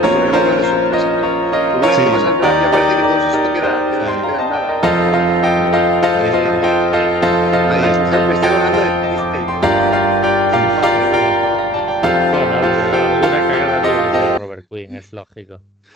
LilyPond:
<<
  \new Staff \with { instrumentName = "Grand piano" } { \time 4/4 \key f \mixolydian \tempo 4 = 100 << { r1 | r2 r8. <g'' c'''>16 <f'' bes''>16 <ees'' a''>16 <d'' g''>16 <bes' ees''>16~ | <bes' ees''>16 r2. r8. | r2. <ees'' a''>16 <a'' d'''>8 <g'' c'''>16~ |
<g'' c'''>16 r2 r8. <d'' g''>16 <f'' bes''>16 <d'' a''>16 <d'' g''>16~ | <d'' g''>16 r2 r16 a''16 g''16 f''16 f''8. | } \\ { <des' f' bes' des''>8 <des' f' bes' c''>8 <des' f' bes' c''>8 <des' f' bes' ees''>8 <des' f' bes' des''>8 <des' f' bes' ees''>8 <des' f' bes' des''>8 <des' f' bes' des''>8 | <ees' g' bes' d''>8 <ees' g' bes' d''>8 <ees' g' bes' d''>8 <ees' g' bes' d''>8 <ees' g' bes' c''>8 r4. | <f' a' c'' ees'' f''>8 <f' a' c'' ees'' f''>8 <f' a' c'' ees'' g''>8 <f' a' c'' ees'' f''>8 <f' a' c'' ees'' f''>8 <f' a' c'' ees'' f''>8 <f' a' c'' ees'' g''>8 <f' a' c'' ees'' f''>8 | <f' a' c'' ees'' f''>8 <f' a' c'' ees'' f''>8 <f' a' c'' ees'' f''>8 <f' a' c'' ees'' f''>8 <f' a' c'' ees'' g''>8 <f' a' c'' ees'' g''>8 r4 |
<f' g' bes' d'' f''>8 <f' g' bes' d'' f''>8 <f' g' bes' d'' g''>8 <f' g' bes' d'' f''>8 <f' g' bes' d'' f''>8 <f' g' bes' d'' g''>8 r4 | <f' g' a' c'' f''>8 <f' g' a' c'' f''>8 <f' g' a' c'' f''>8 <f' g' a' c'' g''>8 <f' g' a' c'' f''>8 <f' g' a' c'' f''>8 <f' g' a' c'' ees''>8 <f' g' a' c'' ees''>8 | } >> }
  \new Staff \with { instrumentName = "Grand piano" } { \clef bass \time 4/4 \key f \mixolydian <bes,, bes,>1 | <ees, ees>1 | <f,, f,>1 | <f,, f,>1 |
<g,, g,>1 | <f,, f,>1 | }
>>